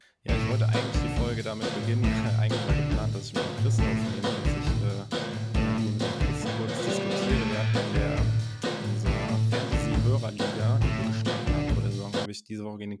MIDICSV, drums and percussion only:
0, 0, Header, 1, 2, 480
1, 0, Start_track
1, 0, Tempo, 438596
1, 315, Time_signature, 4, 2, 24, 8
1, 13414, End_track
2, 0, Start_track
2, 0, Title_t, "Drums"
2, 316, Note_on_c, 9, 46, 78
2, 317, Note_on_c, 9, 36, 102
2, 425, Note_off_c, 9, 46, 0
2, 427, Note_off_c, 9, 36, 0
2, 559, Note_on_c, 9, 46, 58
2, 668, Note_off_c, 9, 46, 0
2, 798, Note_on_c, 9, 46, 83
2, 812, Note_on_c, 9, 38, 109
2, 907, Note_off_c, 9, 46, 0
2, 921, Note_off_c, 9, 38, 0
2, 1027, Note_on_c, 9, 46, 61
2, 1033, Note_on_c, 9, 36, 108
2, 1136, Note_off_c, 9, 46, 0
2, 1143, Note_off_c, 9, 36, 0
2, 1270, Note_on_c, 9, 46, 83
2, 1275, Note_on_c, 9, 36, 90
2, 1379, Note_off_c, 9, 46, 0
2, 1385, Note_off_c, 9, 36, 0
2, 1526, Note_on_c, 9, 46, 59
2, 1636, Note_off_c, 9, 46, 0
2, 1764, Note_on_c, 9, 46, 82
2, 1778, Note_on_c, 9, 38, 107
2, 1873, Note_off_c, 9, 46, 0
2, 1888, Note_off_c, 9, 38, 0
2, 2004, Note_on_c, 9, 46, 54
2, 2113, Note_off_c, 9, 46, 0
2, 2233, Note_on_c, 9, 36, 102
2, 2233, Note_on_c, 9, 46, 77
2, 2343, Note_off_c, 9, 36, 0
2, 2343, Note_off_c, 9, 46, 0
2, 2473, Note_on_c, 9, 46, 56
2, 2583, Note_off_c, 9, 46, 0
2, 2727, Note_on_c, 9, 46, 78
2, 2742, Note_on_c, 9, 38, 113
2, 2837, Note_off_c, 9, 46, 0
2, 2851, Note_off_c, 9, 38, 0
2, 2951, Note_on_c, 9, 36, 107
2, 2957, Note_on_c, 9, 46, 59
2, 3061, Note_off_c, 9, 36, 0
2, 3067, Note_off_c, 9, 46, 0
2, 3190, Note_on_c, 9, 36, 94
2, 3196, Note_on_c, 9, 46, 77
2, 3299, Note_off_c, 9, 36, 0
2, 3305, Note_off_c, 9, 46, 0
2, 3426, Note_on_c, 9, 46, 50
2, 3535, Note_off_c, 9, 46, 0
2, 3660, Note_on_c, 9, 46, 77
2, 3674, Note_on_c, 9, 38, 117
2, 3769, Note_off_c, 9, 46, 0
2, 3783, Note_off_c, 9, 38, 0
2, 3912, Note_on_c, 9, 46, 53
2, 4021, Note_off_c, 9, 46, 0
2, 4147, Note_on_c, 9, 36, 109
2, 4148, Note_on_c, 9, 46, 70
2, 4256, Note_off_c, 9, 36, 0
2, 4257, Note_off_c, 9, 46, 0
2, 4388, Note_on_c, 9, 46, 59
2, 4402, Note_on_c, 9, 38, 33
2, 4497, Note_off_c, 9, 46, 0
2, 4511, Note_off_c, 9, 38, 0
2, 4624, Note_on_c, 9, 46, 82
2, 4638, Note_on_c, 9, 38, 113
2, 4733, Note_off_c, 9, 46, 0
2, 4747, Note_off_c, 9, 38, 0
2, 4870, Note_on_c, 9, 36, 108
2, 4872, Note_on_c, 9, 46, 64
2, 4979, Note_off_c, 9, 36, 0
2, 4981, Note_off_c, 9, 46, 0
2, 5106, Note_on_c, 9, 46, 87
2, 5110, Note_on_c, 9, 36, 95
2, 5215, Note_off_c, 9, 46, 0
2, 5219, Note_off_c, 9, 36, 0
2, 5356, Note_on_c, 9, 46, 56
2, 5466, Note_off_c, 9, 46, 0
2, 5590, Note_on_c, 9, 46, 79
2, 5604, Note_on_c, 9, 38, 103
2, 5699, Note_off_c, 9, 46, 0
2, 5713, Note_off_c, 9, 38, 0
2, 5836, Note_on_c, 9, 46, 57
2, 5946, Note_off_c, 9, 46, 0
2, 6064, Note_on_c, 9, 46, 81
2, 6072, Note_on_c, 9, 36, 109
2, 6174, Note_off_c, 9, 46, 0
2, 6181, Note_off_c, 9, 36, 0
2, 6320, Note_on_c, 9, 46, 60
2, 6430, Note_off_c, 9, 46, 0
2, 6557, Note_on_c, 9, 46, 82
2, 6571, Note_on_c, 9, 38, 107
2, 6666, Note_off_c, 9, 46, 0
2, 6680, Note_off_c, 9, 38, 0
2, 6791, Note_on_c, 9, 46, 56
2, 6795, Note_on_c, 9, 36, 106
2, 6901, Note_off_c, 9, 46, 0
2, 6904, Note_off_c, 9, 36, 0
2, 7054, Note_on_c, 9, 38, 65
2, 7164, Note_off_c, 9, 38, 0
2, 7299, Note_on_c, 9, 38, 71
2, 7405, Note_off_c, 9, 38, 0
2, 7405, Note_on_c, 9, 38, 69
2, 7515, Note_off_c, 9, 38, 0
2, 7531, Note_on_c, 9, 38, 87
2, 7640, Note_off_c, 9, 38, 0
2, 7763, Note_on_c, 9, 38, 95
2, 7872, Note_off_c, 9, 38, 0
2, 7883, Note_on_c, 9, 38, 86
2, 7980, Note_on_c, 9, 49, 92
2, 7992, Note_off_c, 9, 38, 0
2, 7993, Note_on_c, 9, 36, 101
2, 8089, Note_off_c, 9, 49, 0
2, 8102, Note_off_c, 9, 36, 0
2, 8233, Note_on_c, 9, 46, 57
2, 8342, Note_off_c, 9, 46, 0
2, 8465, Note_on_c, 9, 46, 80
2, 8479, Note_on_c, 9, 38, 116
2, 8574, Note_off_c, 9, 46, 0
2, 8588, Note_off_c, 9, 38, 0
2, 8702, Note_on_c, 9, 46, 61
2, 8711, Note_on_c, 9, 36, 101
2, 8811, Note_off_c, 9, 46, 0
2, 8821, Note_off_c, 9, 36, 0
2, 8940, Note_on_c, 9, 46, 82
2, 8952, Note_on_c, 9, 36, 92
2, 9049, Note_off_c, 9, 46, 0
2, 9061, Note_off_c, 9, 36, 0
2, 9184, Note_on_c, 9, 46, 59
2, 9293, Note_off_c, 9, 46, 0
2, 9434, Note_on_c, 9, 46, 81
2, 9449, Note_on_c, 9, 38, 115
2, 9544, Note_off_c, 9, 46, 0
2, 9558, Note_off_c, 9, 38, 0
2, 9676, Note_on_c, 9, 46, 60
2, 9785, Note_off_c, 9, 46, 0
2, 9915, Note_on_c, 9, 46, 79
2, 9918, Note_on_c, 9, 36, 108
2, 10024, Note_off_c, 9, 46, 0
2, 10027, Note_off_c, 9, 36, 0
2, 10159, Note_on_c, 9, 46, 65
2, 10268, Note_off_c, 9, 46, 0
2, 10406, Note_on_c, 9, 46, 81
2, 10420, Note_on_c, 9, 38, 103
2, 10515, Note_off_c, 9, 46, 0
2, 10529, Note_off_c, 9, 38, 0
2, 10641, Note_on_c, 9, 36, 99
2, 10644, Note_on_c, 9, 46, 60
2, 10751, Note_off_c, 9, 36, 0
2, 10753, Note_off_c, 9, 46, 0
2, 10879, Note_on_c, 9, 46, 81
2, 10880, Note_on_c, 9, 36, 93
2, 10988, Note_off_c, 9, 46, 0
2, 10990, Note_off_c, 9, 36, 0
2, 11135, Note_on_c, 9, 46, 55
2, 11245, Note_off_c, 9, 46, 0
2, 11361, Note_on_c, 9, 46, 79
2, 11375, Note_on_c, 9, 38, 111
2, 11470, Note_off_c, 9, 46, 0
2, 11485, Note_off_c, 9, 38, 0
2, 11600, Note_on_c, 9, 46, 53
2, 11710, Note_off_c, 9, 46, 0
2, 11838, Note_on_c, 9, 36, 99
2, 11838, Note_on_c, 9, 46, 68
2, 11947, Note_off_c, 9, 36, 0
2, 11947, Note_off_c, 9, 46, 0
2, 12076, Note_on_c, 9, 46, 55
2, 12185, Note_off_c, 9, 46, 0
2, 12308, Note_on_c, 9, 46, 74
2, 12322, Note_on_c, 9, 38, 115
2, 12418, Note_off_c, 9, 46, 0
2, 12432, Note_off_c, 9, 38, 0
2, 12557, Note_on_c, 9, 36, 111
2, 12559, Note_on_c, 9, 46, 57
2, 12666, Note_off_c, 9, 36, 0
2, 12669, Note_off_c, 9, 46, 0
2, 12794, Note_on_c, 9, 46, 73
2, 12798, Note_on_c, 9, 36, 101
2, 12903, Note_off_c, 9, 46, 0
2, 12907, Note_off_c, 9, 36, 0
2, 13035, Note_on_c, 9, 46, 56
2, 13145, Note_off_c, 9, 46, 0
2, 13270, Note_on_c, 9, 46, 86
2, 13284, Note_on_c, 9, 38, 114
2, 13379, Note_off_c, 9, 46, 0
2, 13394, Note_off_c, 9, 38, 0
2, 13414, End_track
0, 0, End_of_file